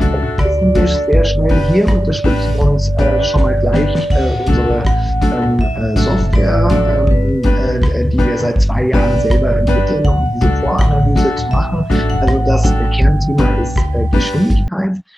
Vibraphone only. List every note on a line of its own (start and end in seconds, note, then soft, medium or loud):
0.00 0.35 E5 loud
0.40 0.74 D5 medium
0.75 2.99 D5 medium
3.01 4.14 D5 medium
4.12 4.85 F#5 medium
4.86 5.62 F#5 loud
5.61 6.36 E5 loud
6.35 6.69 D5 medium
6.72 7.09 D5 medium
7.11 8.54 B4 medium
8.94 10.01 D5 medium
10.05 10.75 F#5 loud
10.79 11.55 F#5 medium
11.51 12.07 E5 loud
12.10 12.65 F#5 loud
12.64 14.68 G5 loud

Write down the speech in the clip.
Auch sind wir sehr schnell hier, unterstützt uns äh, schon mal gleich äh, unsere ähm, äh, Software, ähm, äh, die wir seit zwei Jahren selber entwickeln, um diese Voranalyse zu machen. Also das Kernthema ist äh, Geschwindigkeit.